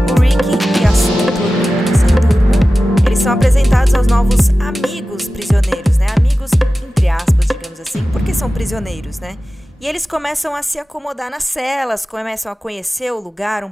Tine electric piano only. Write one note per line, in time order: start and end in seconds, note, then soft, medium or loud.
0.00 0.27 F3 loud
0.00 0.31 D4 medium
0.00 0.35 A#4 loud
0.27 0.80 F3 medium
0.27 0.82 D4 medium
0.35 0.84 A#4 medium
0.82 1.15 F3 medium
0.82 1.16 A#3 medium
0.82 1.17 A4 loud
1.16 2.04 F3 medium
1.20 2.06 A#3 medium
1.24 2.08 A4 medium
2.05 2.58 F3 medium
2.05 2.60 A#3 medium
2.13 2.62 A4 medium